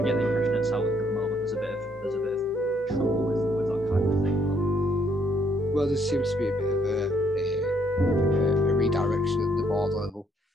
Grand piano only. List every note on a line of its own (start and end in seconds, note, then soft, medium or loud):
0.00 2.88 A1 soft
0.00 2.92 G3 soft
0.00 2.95 C4 soft
0.00 2.99 E4 soft
0.00 3.00 A4 soft
2.90 3.96 A1 soft
2.90 3.93 G3 soft
2.96 3.99 C4 soft
2.96 4.01 E4 soft
3.03 4.02 A4 soft
3.91 7.95 G1 soft
3.91 8.03 G3 soft
3.97 8.04 B3 soft
3.97 8.06 G4 soft
4.04 8.08 A4 soft
7.97 10.10 G1 soft
7.97 10.10 D3 soft
8.03 10.10 A#3 soft
8.03 10.10 E4 soft
8.10 10.10 A4 soft